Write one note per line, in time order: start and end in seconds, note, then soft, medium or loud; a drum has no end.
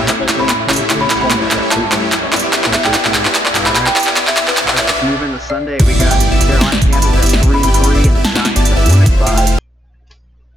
0.00 2.30 A2 medium
0.00 2.30 G3 medium
0.00 0.11 A3 medium
0.00 2.30 C#4 medium
0.00 0.11 E4 medium
0.00 0.11 G4 medium
0.00 0.11 C#5 medium
0.00 0.11 E5 loud
0.00 riser medium
0.08 0.11 E4 medium
0.08 clap medium
0.08 closed hi-hat medium
0.19 0.24 E4 medium
0.29 0.49 A3 medium
0.29 0.34 E4 medium
0.29 0.49 E4 medium
0.29 0.49 G4 medium
0.29 0.49 C#5 medium
0.29 0.49 E5 loud
0.29 clap medium
0.29 closed hi-hat medium
0.40 0.44 C#5 loud
0.40 0.46 B5 medium
0.49 0.57 E4 medium
0.49 0.56 B5 medium
0.49 clap medium
0.49 closed hi-hat medium
0.60 0.63 E5 medium
0.69 0.88 A3 medium
0.69 0.88 E4 medium
0.69 0.73 E4 medium
0.69 0.88 G4 medium
0.69 0.88 C#5 medium
0.69 0.88 E5 medium
0.69 clap medium
0.69 closed hi-hat soft
0.73 closed hi-hat medium
0.76 closed hi-hat medium
0.80 0.85 E4 medium
0.90 1.08 A3 medium
0.90 0.95 E4 medium
0.90 1.08 E4 medium
0.90 1.08 G4 medium
0.90 1.08 C#5 medium
0.90 1.08 E5 medium
0.90 clap medium
0.90 closed hi-hat medium
1.01 1.05 C#5 loud
1.01 1.08 B5 medium
1.10 1.39 A3 medium
1.10 1.18 E4 medium
1.10 1.39 E4 medium
1.10 1.39 G4 medium
1.10 1.39 C#5 medium
1.10 1.39 F#5 medium
1.10 1.19 B5 medium
1.10 clap medium
1.10 closed hi-hat medium
1.21 1.24 E5 medium
1.21 1.27 B5 medium
1.31 1.34 E4 medium
1.31 clap medium
1.31 closed hi-hat medium
1.41 1.49 A3 medium
1.41 1.46 E4 medium
1.41 1.49 E4 medium
1.41 1.49 G4 medium
1.41 1.49 C#5 medium
1.41 1.49 E5 medium
1.51 1.59 A3 medium
1.51 1.56 E4 medium
1.51 1.59 E4 medium
1.51 1.59 G4 medium
1.51 1.59 C#5 medium
1.51 1.59 E5 loud
1.51 clap medium
1.51 closed hi-hat medium
1.62 1.74 A3 medium
1.62 1.74 E4 medium
1.62 1.74 G4 medium
1.62 1.67 C#5 loud
1.62 1.74 C#5 medium
1.62 1.74 E5 loud
1.71 1.80 E4 medium
1.71 2.03 A5 medium
1.71 clap medium
1.71 closed hi-hat medium
1.82 1.85 E5 medium
1.92 2.12 A3 medium
1.92 1.95 E4 medium
1.92 2.12 E4 medium
1.92 2.12 G4 medium
1.92 2.12 C#5 medium
1.92 2.12 E5 medium
1.92 clap medium
1.92 closed hi-hat medium
2.03 2.08 E4 medium
2.12 2.18 E4 medium
2.12 clap medium
2.12 closed hi-hat medium
2.23 2.28 C#5 loud
2.33 4.95 E2 medium
2.33 4.95 D3 medium
2.33 2.51 B3 medium
2.33 2.41 E4 medium
2.33 2.51 E4 medium
2.33 2.51 G4 medium
2.33 4.95 G4 medium
2.33 2.51 D5 medium
2.33 2.51 E5 medium
2.33 clap medium
2.33 closed hi-hat soft
2.36 closed hi-hat medium
2.39 closed hi-hat medium
2.44 2.46 E5 medium
2.53 2.71 B3 medium
2.53 2.56 E4 medium
2.53 2.71 E4 medium
2.53 2.71 G4 medium
2.53 2.71 D5 medium
2.53 2.71 E5 medium
2.53 clap medium
2.53 closed hi-hat medium
2.64 2.69 E4 medium
2.64 clap medium
2.73 3.02 B3 medium
2.73 2.79 E4 medium
2.73 3.02 E4 medium
2.73 3.02 G4 medium
2.73 3.02 D5 medium
2.73 2.82 E5 medium
2.73 3.02 F#5 medium
2.73 clap medium
2.73 closed hi-hat medium
2.84 2.89 D5 loud
2.84 3.01 G5 medium
2.84 clap medium
2.94 3.02 E4 medium
2.94 clap medium
2.94 closed hi-hat medium
3.05 3.12 B3 medium
3.05 3.12 E4 medium
3.05 3.12 G4 medium
3.05 3.12 D5 medium
3.05 3.08 E5 medium
3.05 3.12 E5 medium
3.05 clap medium
3.14 3.23 B3 medium
3.14 3.18 E4 medium
3.14 3.23 E4 medium
3.14 3.23 G4 medium
3.14 3.23 D5 medium
3.14 3.23 E5 loud
3.14 clap loud
3.14 closed hi-hat medium
3.25 3.37 B3 medium
3.25 3.30 E4 medium
3.25 3.37 E4 medium
3.25 3.37 G4 medium
3.25 3.37 D5 medium
3.25 3.37 E5 loud
3.25 clap medium
3.35 3.40 E4 medium
3.35 clap loud
3.35 closed hi-hat medium
3.46 3.50 D5 loud
3.46 clap medium
3.55 3.75 B3 medium
3.55 3.63 E4 medium
3.55 3.75 E4 medium
3.55 3.75 G4 medium
3.55 3.75 D5 medium
3.55 3.75 E5 medium
3.55 clap medium
3.55 closed hi-hat medium
3.66 3.69 E5 medium
3.66 3.72 B5 medium
3.66 clap medium
3.75 3.79 E4 medium
3.75 3.83 B5 medium
3.75 clap loud
3.75 closed hi-hat medium
3.86 3.91 E4 medium
3.86 3.92 G5 medium
3.86 clap medium
3.96 4.14 B3 medium
3.96 4.14 E4 medium
3.96 4.01 E4 medium
3.96 4.14 G4 medium
3.96 4.14 D5 medium
3.96 4.14 E5 medium
3.96 4.03 G5 medium
3.96 clap loud
3.96 closed hi-hat soft
4.00 closed hi-hat medium
4.03 closed hi-hat medium
4.07 4.12 D5 loud
4.07 clap medium
4.16 4.34 B3 medium
4.16 4.25 E4 medium
4.16 4.34 E4 medium
4.16 4.34 G4 medium
4.16 4.34 D5 medium
4.16 4.34 E5 medium
4.16 clap loud
4.16 closed hi-hat medium
4.27 4.33 E5 medium
4.27 4.30 E5 medium
4.27 clap medium
4.37 4.65 B3 medium
4.37 4.65 E4 medium
4.37 4.40 E4 medium
4.37 4.65 G4 medium
4.37 4.65 D5 medium
4.37 4.44 E5 medium
4.37 4.65 F#5 loud
4.37 clap loud
4.37 closed hi-hat medium
4.48 4.52 E4 medium
4.48 4.65 B4 medium
4.48 clap medium
4.57 4.63 E4 medium
4.57 clap loud
4.57 closed hi-hat medium
4.68 4.75 B3 medium
4.68 4.75 E4 medium
4.68 4.75 G4 medium
4.68 4.73 D5 loud
4.68 4.75 D5 medium
4.68 4.75 E5 medium
4.68 clap medium
4.77 4.86 B3 medium
4.77 4.86 E4 medium
4.77 4.86 G4 medium
4.77 4.86 D5 medium
4.77 4.95 E5 medium
4.77 4.86 E5 loud
4.77 clap loud
4.77 closed hi-hat medium
4.88 4.98 B3 medium
4.88 4.98 E4 medium
4.88 4.98 G4 medium
4.88 4.98 D5 medium
4.88 4.98 E5 medium
4.88 4.91 E5 medium
4.88 clap loud
5.50 5.80 D5 loud
5.80 5.98 G1 loud
5.80 5.98 B3 medium
5.80 5.83 E4 medium
5.80 5.98 E4 medium
5.80 5.98 G4 medium
5.80 5.98 D5 medium
5.80 5.98 E5 medium
5.80 kick loud
5.80 closed hi-hat medium
5.80 crash loud
5.80 impact medium
5.91 5.95 E4 medium
6.00 6.29 G1 loud
6.00 6.29 B3 medium
6.00 6.05 E4 medium
6.00 6.29 E4 medium
6.00 6.29 G4 medium
6.00 6.29 D5 medium
6.00 6.09 E5 medium
6.00 6.29 G5 medium
6.00 6.29 G5 loud
6.00 closed hi-hat medium
6.11 6.16 D5 loud
6.11 6.28 G5 medium
6.11 closed hi-hat medium
6.20 6.29 E4 medium
6.20 closed hi-hat medium
6.31 6.39 G1 loud
6.31 6.39 B3 medium
6.31 6.39 E4 medium
6.31 6.39 G4 medium
6.31 6.39 D5 medium
6.31 6.39 E5 medium
6.31 6.34 E5 medium
6.31 6.39 E5 medium
6.41 6.50 G1 loud
6.41 6.49 B3 medium
6.41 6.44 E4 medium
6.41 6.49 E4 medium
6.41 6.49 G4 medium
6.41 6.49 D5 medium
6.41 6.49 E5 loud
6.41 closed hi-hat medium
6.52 6.62 G1 loud
6.52 6.64 B3 medium
6.52 6.57 E4 medium
6.52 6.64 E4 medium
6.52 6.64 G4 medium
6.52 6.64 D5 medium
6.52 6.64 E5 loud
6.61 6.67 E4 medium
6.61 snare loud
6.61 closed hi-hat medium
6.72 6.77 D5 loud
6.72 snare medium
6.82 6.90 E4 medium
6.82 kick loud
6.82 closed hi-hat medium
6.92 7.11 G1 medium
6.92 7.10 B3 medium
6.92 7.10 E4 medium
6.92 7.10 G4 medium
6.92 7.10 D5 medium
6.92 6.95 E5 medium
6.92 7.10 A5 loud
6.92 6.99 B5 medium
6.92 closed hi-hat medium
7.02 7.05 E4 medium
7.02 7.09 B5 medium
7.02 closed hi-hat medium
7.13 7.21 G1 medium
7.13 7.20 B3 medium
7.13 7.20 E4 medium
7.13 7.18 E4 medium
7.13 7.20 G4 medium
7.13 7.20 D5 medium
7.13 7.20 E5 medium
7.13 7.20 E5 loud
7.22 7.41 G1 loud
7.22 7.41 B3 loud
7.22 7.28 E4 medium
7.22 7.41 E4 medium
7.22 7.41 G4 medium
7.22 7.41 D5 medium
7.22 7.41 E5 loud
7.22 closed hi-hat medium
7.26 closed hi-hat medium
7.29 closed hi-hat medium
7.33 7.38 D5 loud
7.33 snare medium
7.43 7.61 G1 loud
7.43 7.61 B3 medium
7.43 7.51 E4 medium
7.43 7.61 E4 medium
7.43 7.61 G4 medium
7.43 7.61 D5 medium
7.43 7.61 E5 medium
7.43 kick loud
7.43 closed hi-hat medium
7.54 7.57 E5 medium
7.54 7.61 B5 medium
7.63 7.92 G1 loud
7.63 7.92 B3 medium
7.63 7.67 E4 medium
7.63 7.92 E4 medium
7.63 7.92 G4 medium
7.63 7.92 D5 medium
7.63 7.92 G5 medium
7.63 7.72 B5 loud
7.63 closed hi-hat medium
7.74 7.79 E4 medium
7.74 7.80 B5 medium
7.74 closed hi-hat medium
7.84 7.89 E4 medium
7.84 7.91 B5 medium
7.84 closed hi-hat medium
7.95 8.02 G1 loud
7.95 8.02 B3 medium
7.95 8.02 E4 medium
7.95 8.02 G4 medium
7.95 7.99 D5 loud
7.95 8.02 D5 medium
7.95 8.02 E5 medium
8.04 8.13 G1 loud
8.04 8.12 B3 medium
8.04 8.12 E4 medium
8.04 8.12 G4 medium
8.04 8.12 D5 medium
8.04 8.12 E5 loud
8.04 kick loud
8.04 closed hi-hat medium
8.15 8.25 G1 loud
8.15 8.27 B3 medium
8.15 8.27 E4 medium
8.15 8.27 G4 medium
8.15 8.27 D5 medium
8.15 8.27 E5 loud
8.15 8.18 E5 medium
8.25 8.28 E4 medium
8.25 8.56 A5 medium
8.25 snare loud
8.25 closed hi-hat medium
8.36 8.40 E4 medium
8.36 snare medium
8.45 8.50 E4 medium
8.45 snare medium
8.45 closed hi-hat medium
8.56 8.74 G1 loud
8.56 8.74 B3 medium
8.56 8.74 E4 medium
8.56 8.74 G4 medium
8.56 8.74 D5 medium
8.56 8.61 D5 loud
8.56 8.74 A5 loud
8.56 8.74 A5 medium
8.56 closed hi-hat medium
8.65 8.74 E4 medium
8.65 closed hi-hat medium
8.76 8.87 G1 loud
8.76 8.83 B3 medium
8.76 8.83 E4 medium
8.76 8.83 G4 medium
8.76 8.83 D5 medium
8.76 8.83 E5 loud
8.76 8.79 E5 medium
8.76 8.83 E5 loud
8.86 9.04 G2 loud
8.86 9.04 B3 loud
8.86 9.04 E4 medium
8.86 8.89 E4 medium
8.86 9.04 G4 medium
8.86 9.04 D5 medium
8.86 9.04 E5 loud
8.86 closed hi-hat soft
8.89 closed hi-hat medium
8.93 closed hi-hat medium
8.97 9.01 E4 medium
9.06 9.25 F1 medium
9.06 9.24 A3 medium
9.06 9.24 E4 medium
9.06 9.12 E4 medium
9.06 9.24 F4 medium
9.06 9.24 C5 medium
9.06 9.24 E5 medium
9.06 kick loud
9.06 closed hi-hat medium
9.17 9.22 C5 loud
9.26 9.56 F1 loud
9.26 9.55 A3 medium
9.26 9.55 E4 medium
9.26 9.35 E4 medium
9.26 9.55 F4 medium
9.26 9.55 C5 medium
9.26 9.35 E5 loud
9.26 9.55 F5 medium
9.26 closed hi-hat medium
9.38 9.40 E5 medium
9.38 9.54 G5 loud
9.38 closed hi-hat medium
9.47 9.50 E4 medium
9.47 closed hi-hat medium